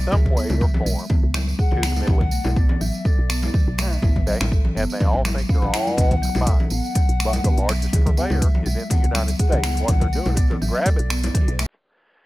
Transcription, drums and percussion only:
0.01 tambourine medium
0.12 kick loud
0.12 tambourine soft
0.12 high conga loud
0.12 low conga loud
0.26 kick medium
0.26 mid tom medium
0.26 muted conga soft
0.37 tambourine medium
0.50 tambourine medium
0.50 high conga loud
0.61 kick loud
0.61 tambourine soft
0.61 muted conga soft
0.74 low conga loud
0.86 tambourine loud
0.99 tambourine medium
1.10 kick loud
1.10 muted conga soft
1.10 high conga medium
1.10 low conga medium
1.34 finger snap medium
1.34 tambourine medium
1.34 high conga medium
1.47 tambourine medium
1.47 muted conga soft
1.59 kick loud
1.59 tambourine soft
1.72 low conga medium
1.83 finger snap medium
1.83 tambourine medium
1.83 muted conga soft
1.83 high conga medium
1.96 tambourine soft
1.96 high conga medium
2.07 kick loud
2.07 tambourine soft
2.07 high conga loud
2.07 low conga loud
2.21 kick medium
2.21 mid tom medium
2.21 muted conga soft
2.31 tambourine medium
2.44 tambourine medium
2.44 high conga loud
2.56 kick loud
2.56 tambourine soft
2.56 muted conga soft
2.69 low conga loud
2.81 tambourine loud
2.94 tambourine medium
3.05 kick loud
3.05 tambourine soft
3.05 muted conga soft
3.30 finger snap medium
3.30 tambourine medium
3.42 tambourine medium
3.42 muted conga soft
3.42 high conga loud
3.54 kick loud
3.54 mid tom medium
3.54 tambourine soft
3.78 finger snap medium
3.78 tambourine loud
3.78 muted conga soft
3.78 high conga medium
3.93 tambourine medium
4.02 kick loud
4.02 tambourine soft
4.02 high conga loud
4.02 low conga medium
4.16 kick medium
4.16 mid tom medium
4.16 muted conga soft
4.27 tambourine medium
4.40 finger snap medium
4.40 tambourine medium
4.40 high conga loud
4.52 kick loud
4.52 tambourine soft
4.52 muted conga soft
4.65 low conga medium
4.77 tambourine medium
4.90 tambourine medium
5.00 kick loud
5.00 tambourine soft
5.00 muted conga soft
5.00 high conga medium
5.00 low conga loud
5.25 finger snap medium
5.25 tambourine medium
5.25 high conga loud
5.38 tambourine soft
5.38 muted conga soft
5.49 kick loud
5.49 tambourine soft
5.62 low conga medium
5.74 finger snap medium
5.74 tambourine loud
5.74 muted conga soft
5.74 high conga medium
5.87 tambourine medium
5.87 high conga medium
5.97 kick loud
5.97 closed hi-hat medium
5.97 tambourine soft
5.97 high conga loud
5.97 low conga medium
6.11 kick medium
6.11 closed hi-hat soft
6.11 mid tom medium
6.11 muted conga soft
6.23 tambourine medium
6.35 tambourine soft
6.35 high conga loud
6.46 kick loud
6.46 closed hi-hat medium
6.46 tambourine soft
6.46 muted conga soft
6.60 low conga medium
6.70 tambourine medium
6.84 tambourine medium
6.95 kick loud
6.95 closed hi-hat medium
6.95 tambourine soft
6.95 muted conga medium
7.09 closed hi-hat soft
7.20 finger snap medium
7.20 tambourine medium
7.33 closed hi-hat soft
7.33 tambourine medium
7.33 muted conga soft
7.33 high conga loud
7.44 kick loud
7.44 closed hi-hat medium
7.44 mid tom medium
7.44 tambourine soft
7.58 closed hi-hat soft
7.68 finger snap medium
7.68 tambourine medium
7.68 muted conga soft
7.68 high conga medium
7.82 closed hi-hat soft
7.82 tambourine medium
7.93 kick loud
7.93 closed hi-hat medium
7.93 tambourine soft
7.93 high conga medium
7.93 low conga loud
8.06 kick medium
8.06 closed hi-hat soft
8.06 mid tom medium
8.06 muted conga soft
8.17 tambourine medium
8.30 tambourine medium
8.30 high conga loud
8.42 kick loud
8.42 closed hi-hat medium
8.42 tambourine soft
8.42 muted conga soft
8.55 low conga medium
8.66 tambourine medium
8.80 tambourine soft
8.90 kick loud
8.90 closed hi-hat medium
8.90 tambourine soft
8.90 muted conga medium
8.90 high conga medium
8.90 low conga loud
9.04 closed hi-hat soft
9.15 finger snap medium
9.15 tambourine medium
9.15 high conga medium
9.28 closed hi-hat soft
9.28 tambourine medium
9.28 muted conga soft
9.39 kick loud
9.39 closed hi-hat medium
9.39 tambourine soft
9.52 closed hi-hat soft
9.52 low conga medium
9.64 finger snap medium
9.64 tambourine loud
9.64 muted conga soft
9.64 high conga medium
9.77 closed hi-hat soft
9.77 tambourine soft
9.77 high conga medium
9.88 kick loud
9.88 closed hi-hat medium
9.88 tambourine soft
9.88 high conga loud
9.88 low conga loud
10.01 kick medium
10.01 closed hi-hat soft
10.01 mid tom medium
10.01 muted conga medium
10.13 tambourine medium
10.25 tambourine soft
10.25 high conga medium
10.36 kick loud
10.36 closed hi-hat medium
10.36 tambourine soft
10.36 muted conga soft
10.51 low conga medium
10.62 tambourine medium
10.75 tambourine soft
10.86 kick loud
10.86 closed hi-hat medium
10.86 tambourine soft
10.86 muted conga medium
10.99 closed hi-hat soft
11.10 finger snap medium
11.10 tambourine medium
11.23 closed hi-hat soft
11.23 tambourine soft
11.23 muted conga soft
11.23 high conga loud
11.35 kick loud
11.35 closed hi-hat medium
11.35 mid tom medium
11.35 tambourine soft
11.48 closed hi-hat soft
11.59 finger snap medium
11.59 tambourine medium
11.59 muted conga soft
11.59 high conga medium

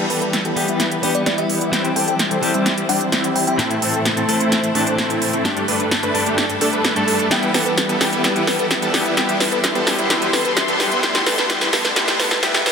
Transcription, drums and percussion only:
0.10 open hi-hat loud
0.22 closed hi-hat soft
0.33 snare soft
0.33 closed hi-hat medium
0.45 closed hi-hat soft
0.57 open hi-hat medium
0.68 closed hi-hat soft
0.80 snare soft
0.80 closed hi-hat medium
0.91 closed hi-hat soft
1.03 open hi-hat loud
1.15 closed hi-hat soft
1.26 snare soft
1.26 closed hi-hat medium
1.38 closed hi-hat soft
1.50 open hi-hat medium
1.61 closed hi-hat soft
1.73 snare medium
1.73 closed hi-hat medium
1.85 closed hi-hat soft
1.96 open hi-hat loud
2.08 closed hi-hat soft
2.19 snare medium
2.19 closed hi-hat medium
2.31 closed hi-hat soft
2.43 open hi-hat medium
2.54 closed hi-hat soft
2.66 snare soft
2.66 closed hi-hat medium
2.78 closed hi-hat soft
2.89 open hi-hat loud
3.01 closed hi-hat soft
3.12 snare medium
3.12 closed hi-hat medium
3.24 closed hi-hat soft
3.36 open hi-hat medium
3.47 closed hi-hat soft
3.59 snare medium
3.59 closed hi-hat medium
3.71 closed hi-hat soft
3.82 open hi-hat loud
3.94 closed hi-hat soft
4.05 snare medium
4.05 closed hi-hat medium
4.17 closed hi-hat soft
4.29 open hi-hat loud
4.40 closed hi-hat soft
4.52 snare medium
4.52 closed hi-hat medium
4.64 closed hi-hat soft
4.75 open hi-hat loud
4.87 closed hi-hat soft
4.98 snare medium
4.98 closed hi-hat medium
5.10 closed hi-hat soft
5.22 open hi-hat medium
5.33 closed hi-hat soft
5.45 snare medium
5.45 closed hi-hat medium
5.57 closed hi-hat soft
5.68 open hi-hat loud
5.80 closed hi-hat soft
5.91 snare medium
5.91 closed hi-hat medium
6.03 closed hi-hat soft
6.15 open hi-hat medium
6.26 closed hi-hat soft
6.38 snare medium
6.38 closed hi-hat medium
6.50 closed hi-hat soft
6.61 open hi-hat loud
6.73 closed hi-hat soft
6.84 snare medium
6.84 closed hi-hat medium
6.96 closed hi-hat soft
7.08 open hi-hat medium
7.19 closed hi-hat soft
7.31 snare medium
7.31 closed hi-hat medium
7.43 closed hi-hat soft
7.54 snare medium
7.54 open hi-hat loud
7.66 closed hi-hat soft
7.78 snare medium
7.78 closed hi-hat medium
7.89 closed hi-hat soft
8.01 snare medium
8.01 open hi-hat loud
8.13 closed hi-hat soft
8.24 snare medium
8.24 closed hi-hat medium
8.36 closed hi-hat soft
8.47 snare medium
8.47 open hi-hat loud
8.59 closed hi-hat soft
8.71 snare medium
8.71 closed hi-hat medium
8.82 closed hi-hat soft
8.94 snare medium
8.94 open hi-hat medium
9.06 closed hi-hat soft
9.17 snare medium
9.17 closed hi-hat medium
9.29 closed hi-hat soft
9.40 snare medium
9.40 open hi-hat loud
9.52 closed hi-hat soft
9.64 snare medium
9.64 closed hi-hat medium
9.75 closed hi-hat soft
9.87 snare medium
9.87 open hi-hat medium
9.98 closed hi-hat soft
10.10 snare medium
10.10 closed hi-hat medium
10.22 closed hi-hat soft
10.33 snare medium
10.33 open hi-hat loud
10.45 closed hi-hat soft
10.57 snare medium
10.57 closed hi-hat medium
10.68 closed hi-hat soft
10.80 snare medium
10.80 open hi-hat medium
10.91 closed hi-hat soft
11.03 snare medium
11.03 closed hi-hat medium
11.15 snare medium
11.15 closed hi-hat soft
11.26 snare loud
11.26 open hi-hat loud
11.38 snare medium
11.38 closed hi-hat soft
11.50 snare loud
11.50 closed hi-hat medium
11.61 snare medium
11.61 closed hi-hat soft
11.73 snare loud
11.73 open hi-hat medium
11.85 snare medium
11.85 closed hi-hat soft
11.96 snare medium
11.96 closed hi-hat medium
12.08 snare medium
12.08 closed hi-hat soft
12.19 snare loud
12.19 open hi-hat loud
12.31 snare medium
12.31 closed hi-hat soft
12.43 snare loud
12.43 closed hi-hat medium
12.54 snare medium
12.54 closed hi-hat soft
12.66 snare loud
12.66 open hi-hat medium

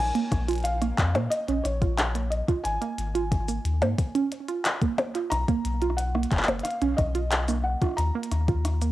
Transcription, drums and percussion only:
0.15 closed hi-hat soft
0.32 kick loud
0.32 cross-stick medium
0.32 closed hi-hat medium
0.49 closed hi-hat soft
0.51 closed hi-hat soft
0.53 closed hi-hat soft
0.56 closed hi-hat soft
0.58 closed hi-hat soft
0.60 closed hi-hat soft
0.63 closed hi-hat soft
0.65 closed hi-hat medium
0.82 cross-stick medium
0.82 closed hi-hat soft
0.98 kick loud
0.98 clap loud
0.98 closed hi-hat medium
1.15 cross-stick medium
1.15 closed hi-hat soft
1.15 percussion blips medium
1.32 closed hi-hat loud
1.48 closed hi-hat soft
1.65 cross-stick medium
1.65 closed hi-hat medium
1.82 kick loud
1.82 closed hi-hat soft
1.98 cross-stick medium
1.98 clap loud
1.98 closed hi-hat loud
2.15 closed hi-hat soft
2.32 closed hi-hat soft
2.48 kick loud
2.48 cross-stick medium
2.48 closed hi-hat soft
2.65 closed hi-hat loud
2.82 closed hi-hat soft
2.98 closed hi-hat medium
3.15 closed hi-hat soft
3.32 kick loud
3.32 cross-stick medium
3.32 closed hi-hat loud
3.48 closed hi-hat soft
3.48 cabasa medium
3.65 closed hi-hat medium
3.82 closed hi-hat soft
3.82 percussion blips medium
3.98 kick loud
3.98 closed hi-hat loud
4.15 closed hi-hat soft
4.32 closed hi-hat medium
4.48 closed hi-hat soft
4.65 clap loud
4.65 closed hi-hat loud
4.82 kick loud
4.82 closed hi-hat soft
4.98 cross-stick medium
4.98 closed hi-hat soft
4.98 percussion blips medium
5.15 closed hi-hat soft
5.32 cross-stick medium
5.32 closed hi-hat loud
5.48 kick loud
5.48 closed hi-hat soft
5.65 closed hi-hat medium
5.82 closed hi-hat soft
5.90 cross-stick soft
5.98 closed hi-hat medium
6.15 cross-stick medium
6.23 closed hi-hat soft
6.32 kick loud
6.32 clap medium
6.32 closed hi-hat medium
6.37 clap medium
6.43 clap loud
6.48 closed hi-hat soft
6.48 percussion blips medium
6.59 closed hi-hat soft
6.65 cross-stick medium
6.65 closed hi-hat loud
6.71 closed hi-hat soft
6.82 closed hi-hat soft
6.98 kick loud
6.98 cross-stick medium
6.98 closed hi-hat medium
7.15 closed hi-hat soft
7.32 clap loud
7.32 closed hi-hat medium
7.48 cross-stick soft
7.48 closed hi-hat soft
7.48 cabasa medium
7.51 cross-stick soft
7.53 cross-stick soft
7.55 cross-stick soft
7.58 cross-stick soft
7.60 cross-stick soft
7.63 cross-stick soft
7.82 kick loud
7.82 cross-stick medium
7.82 closed hi-hat soft
7.84 cross-stick medium
7.86 cross-stick soft
7.89 cross-stick soft
7.91 cross-stick soft
7.94 cross-stick soft
7.96 cross-stick soft
7.96 closed hi-hat medium
8.23 closed hi-hat soft
8.32 cross-stick soft
8.32 closed hi-hat medium
8.48 kick loud
8.48 closed hi-hat soft
8.65 cross-stick medium
8.65 closed hi-hat medium
8.82 closed hi-hat soft
8.82 cabasa medium

